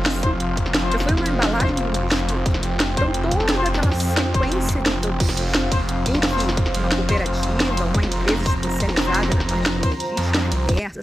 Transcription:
Already playing: detuned saw bass F1, analog synth pad F3 C4 C5 F5
0.06 snare, closed hi-hat
0.23 brass ensemble F3 C4 C5, kick, closed hi-hat
0.40 closed hi-hat
0.57 kick, closed hi-hat
0.66 snare
0.74 snare, closed hi-hat
0.83 brass ensemble F3 C4 C5
0.92 closed hi-hat
1.00 snare
1.09 detuned saw bass F1, kick, closed hi-hat
1.17 snare
1.26 closed hi-hat
1.43 snare, closed hi-hat
1.60 brass ensemble F3 C4 C5, kick, closed hi-hat
1.69 snare
1.77 closed hi-hat
1.94 closed hi-hat
2.11 snare, closed hi-hat
2.29 closed hi-hat
2.46 detuned saw bass F1, analog synth pad G5, kick, closed hi-hat
2.54 snare
2.63 closed hi-hat
2.80 snare, closed hi-hat
2.97 brass ensemble F3 C4 C5, kick, closed hi-hat
3.14 closed hi-hat
3.31 kick, closed hi-hat
3.40 snare
3.49 snare, closed hi-hat
3.57 brass ensemble F3 C4 C5
3.66 closed hi-hat
3.74 snare
3.83 detuned saw bass F2, kick, closed hi-hat
3.92 snare
4.00 closed hi-hat
4.17 snare, closed hi-hat
4.34 detuned saw bass F1, brass ensemble F3 C4 C5, kick, closed hi-hat
4.43 snare
4.52 closed hi-hat
4.69 kick, closed hi-hat
4.86 snare, closed hi-hat
5.03 closed hi-hat
5.20 detuned saw bass F1, analog synth pad F5, kick, closed hi-hat, crash
5.29 snare
5.37 closed hi-hat, ride
5.54 snare, closed hi-hat
5.72 brass ensemble F3 C4 C5, kick, closed hi-hat, ride
5.89 closed hi-hat
6.06 kick, closed hi-hat, ride
6.14 snare
6.23 snare, closed hi-hat
6.32 brass ensemble F3 C4 C5
6.40 closed hi-hat, ride
6.49 snare
6.57 detuned saw bass F1, kick, closed hi-hat
6.66 snare
6.74 closed hi-hat, ride
6.92 snare, closed hi-hat
7.09 brass ensemble F3 C4 C5, kick, closed hi-hat, ride
7.17 snare
7.26 closed hi-hat
7.43 closed hi-hat, ride
7.60 snare, closed hi-hat
7.69 brass ensemble F3 C4 C5
7.77 closed hi-hat, ride
7.94 detuned saw bass F1, analog synth pad A#5, kick, closed hi-hat
8.03 snare
8.12 closed hi-hat, ride
8.29 snare, closed hi-hat
8.46 brass ensemble F3 C4 C5, kick, closed hi-hat, ride
8.63 closed hi-hat
8.80 kick, closed hi-hat, ride
8.89 snare
8.97 snare, closed hi-hat
9.06 brass ensemble F3 C4 C5
9.14 closed hi-hat, ride
9.23 snare
9.32 detuned saw bass F1, kick, closed hi-hat
9.40 snare
9.49 closed hi-hat, ride
9.66 snare, closed hi-hat
9.83 brass ensemble F3 C4 C5, kick, closed hi-hat, ride
9.92 snare
10.00 closed hi-hat
10.17 detuned saw bass F2, closed hi-hat, ride
10.34 snare, closed hi-hat
10.52 detuned saw bass C2, closed hi-hat, ride
10.69 detuned saw bass F1, analog synth pad F5, kick, closed hi-hat

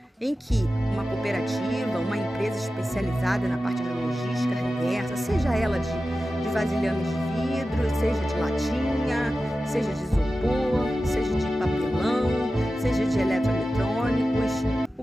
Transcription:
0.50 double bass section A1, cello section A2, viola section C4, violin section A4 E5, taiko
2.90 double bass section B1, cello section B2, viola section B3, violin section F#4
3.53 violin section D#5
5.31 double bass section E1, cello section E2, violin section G4 E5, taiko
7.71 cello section D2, double bass section D2, viola section D4, violin section A4
10.12 cello section D2, double bass section D2, french horn section A3 F#4, viola section D4, violin section A4 F#5, taiko, impact
10.42 cello section D2, double bass section D2, viola section D4, violin section A4 F#5
10.72 cello section D2, double bass section D2, viola section D4, violin section A4 F#5
11.02 cello section D2, double bass section D2, viola section D4, violin section A4 F#5, taiko
11.32 cello section D2, double bass section D2, viola section D4, violin section A4 F#5
11.62 cello section D2, double bass section D2, viola section D4, violin section A4 F#5
11.91 cello section D2, double bass section D2, viola section D4, violin section A4 F#5
12.23 cello section D2, double bass section D2, viola section D4, violin section A4 F#5
12.52 double bass section A1, cello section A2, french horn section C4 E4, viola section C4, violin section A4 E5
12.83 double bass section A1, cello section A2, viola section C4, violin section A4 E5
13.13 double bass section A1, cello section A2, viola section C4, violin section A4 E5
13.42 double bass section A1, cello section A2, viola section C4, violin section A4 E5
13.72 double bass section A1, cello section A2, viola section C4, violin section A4 E5
14.03 double bass section A1, cello section A2, viola section C4, violin section A4 E5
14.32 double bass section A1, cello section A2, viola section C4, violin section A4 E5
14.63 double bass section A1, cello section A2, viola section C4, violin section A4 E5

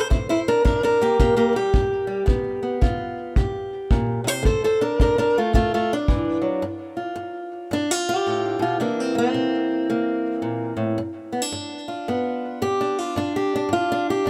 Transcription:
0.10 steel-string acoustic guitar C3 E4 C5, kick
0.29 steel-string acoustic guitar E4 C5
0.48 steel-string acoustic guitar D4 A#4
0.65 steel-string acoustic guitar D4 A#4, kick
0.83 steel-string acoustic guitar D4 A#4
1.01 steel-string acoustic guitar A#3 G4
1.19 steel-string acoustic guitar C3 A#3 G4, kick
1.36 steel-string acoustic guitar A#3 G4
1.53 steel-string acoustic guitar G3 G4
1.73 steel-string acoustic guitar G3, kick
2.07 steel-string acoustic guitar G3
2.26 steel-string acoustic guitar G2 B3, kick
2.63 steel-string acoustic guitar B3
2.81 steel-string acoustic guitar D3 F4, kick
3.36 steel-string acoustic guitar C3 G4, kick
3.91 steel-string acoustic guitar A#2, kick
4.24 steel-string acoustic guitar C3 C5
4.43 steel-string acoustic guitar D3 A4 C5, kick
4.64 steel-string acoustic guitar A4 C5
4.81 steel-string acoustic guitar D4 A#4
5.00 steel-string acoustic guitar D4 A#4, kick
5.18 steel-string acoustic guitar D4 A#4
5.38 steel-string acoustic guitar A3 F4
5.53 steel-string acoustic guitar A2 A3 F4, kick
5.74 steel-string acoustic guitar A3 F4
5.93 steel-string acoustic guitar D4
6.08 steel-string acoustic guitar E3, kick
6.42 steel-string acoustic guitar F#3
6.62 steel-string acoustic guitar G2
6.97 steel-string acoustic guitar F4
7.16 steel-string acoustic guitar G2
7.71 steel-string acoustic guitar G2 D4
7.91 steel-string acoustic guitar F4
8.09 steel-string acoustic guitar G4
8.26 steel-string acoustic guitar A2
8.59 steel-string acoustic guitar B2 F4
8.80 steel-string acoustic guitar C3 E3 A#3 D4
9.00 steel-string acoustic guitar C4
9.15 steel-string acoustic guitar A#3 C4
9.34 steel-string acoustic guitar C3
9.90 steel-string acoustic guitar C3 A#3
10.42 steel-string acoustic guitar A#2
10.77 steel-string acoustic guitar A2
10.98 steel-string acoustic guitar G2
11.32 steel-string acoustic guitar B3
11.42 steel-string acoustic guitar D4
11.52 steel-string acoustic guitar G2
11.88 steel-string acoustic guitar F4
12.08 steel-string acoustic guitar G2 B3
12.62 steel-string acoustic guitar G2 G4
12.81 steel-string acoustic guitar D4
12.98 steel-string acoustic guitar F4
13.16 steel-string acoustic guitar G2 D4
13.36 steel-string acoustic guitar G4
13.56 steel-string acoustic guitar D4
13.69 steel-string acoustic guitar G2
13.73 steel-string acoustic guitar F4
13.92 steel-string acoustic guitar D4
14.10 steel-string acoustic guitar G4
14.26 steel-string acoustic guitar G2 D4

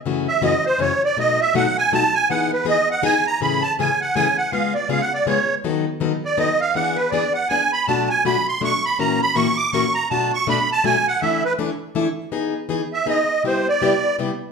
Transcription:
0.05 steel-string acoustic guitar F#2 C#3 E3 A3 C#4 F#4
0.28 accordion E5
0.42 steel-string acoustic guitar F#2 C#3 E3 A3 C#4 F#4, accordion D#5
0.66 accordion C5
0.79 steel-string acoustic guitar F#2 C#3 E3 A3 C#4 F#4, accordion C#5
1.05 accordion D5
1.17 steel-string acoustic guitar B2 F#3 A3 D#4 F#4, accordion D#5
1.41 accordion E5
1.54 steel-string acoustic guitar B2 F#3 A3 D#4 F#4, accordion F#5
1.78 accordion G#5
1.92 steel-string acoustic guitar B2 F#3 A3 D#4 F#4, accordion A5
2.15 accordion G#5
2.30 steel-string acoustic guitar E3 B3 D#4 G#4, accordion F#5
2.53 accordion B4
2.65 steel-string acoustic guitar E3 B3 D#4 G#4, accordion D#5
2.91 accordion F#5
3.02 steel-string acoustic guitar E3 B3 D#4 G#4, accordion G#5
3.27 accordion A#5
3.41 steel-string acoustic guitar A2 C#3 E3 A3 C#4 G#4, accordion B5
3.62 accordion A5
3.79 steel-string acoustic guitar A2 C#3 E3 A3 C#4 G#4, accordion G#5
4.01 accordion F#5
4.15 steel-string acoustic guitar A2 C#3 E3 A3 C#4 G#4, accordion G#5
4.38 accordion F#5
4.52 steel-string acoustic guitar C#3 G#3 B3 F4 G#4, accordion F5
4.74 accordion D5
4.89 steel-string acoustic guitar C#3 G#3 B3 F4 G#4, accordion F5
5.01 accordion F#5
5.14 accordion D5
5.26 steel-string acoustic guitar C#3 G#3 B3 F4 G#4, accordion C#5
5.64 steel-string acoustic guitar D#3 F#3 B3 D#4 A4
6.00 steel-string acoustic guitar D#3 F#3 B3 D#4 A4
6.25 accordion D5
6.37 steel-string acoustic guitar D#3 F#3 B3 D#4 A4, accordion D#5
6.61 accordion F5
6.75 steel-string acoustic guitar E3 B3 D4 G#4, accordion F#5
6.96 accordion B4
7.10 steel-string acoustic guitar E3 B3 D4 G#4, accordion D5
7.33 accordion F#5
7.49 steel-string acoustic guitar E3 B3 D4 G#4, accordion G#5
7.73 accordion B5
7.87 steel-string acoustic guitar B2 F#3 A3 D4 F#4, accordion A5
8.10 accordion G#5
8.25 steel-string acoustic guitar B2 F#3 A3 D4 F#4, accordion B5
8.48 accordion C6
8.60 steel-string acoustic guitar B2 F#3 A3 D4 F#4, accordion C#6
8.85 accordion B5
8.99 steel-string acoustic guitar A#2 E3 A#3 C#4 F#4 A#4, accordion A#5
9.22 accordion B5
9.35 steel-string acoustic guitar A#2 E3 A#3 C#4 F#4 A#4, accordion C#6
9.57 accordion D6
9.72 steel-string acoustic guitar A#2 E3 A#3 C#4 F#4 A#4, accordion C#6
9.94 accordion A#5
10.10 steel-string acoustic guitar B2 F#3 A3 D4 F#4, accordion A5
10.34 accordion C#6
10.47 steel-string acoustic guitar B2 F#3 A3 D4 F#4, accordion B5
10.72 accordion A5
10.84 steel-string acoustic guitar B2 F#3 A3 D4 F#4, accordion G#5
11.08 accordion F#5
11.22 steel-string acoustic guitar E3 A3 D4 E4 A4, accordion E5
11.45 accordion B4
11.58 steel-string acoustic guitar E3 A3 D4 E4 A4
11.95 steel-string acoustic guitar E3 A3 D4 E4 A4
12.32 steel-string acoustic guitar E3 B3 D#4 G#4
12.69 steel-string acoustic guitar E3 B3 D#4 G#4
12.93 accordion E5
13.06 steel-string acoustic guitar E3 B3 D#4 G#4, accordion D#5
13.43 steel-string acoustic guitar C3 G3 B3 E4 G4, accordion C5
13.69 accordion D5
13.81 steel-string acoustic guitar C3 G3 B3 E4 G4
14.19 steel-string acoustic guitar C3 G3 B3 E4 G4

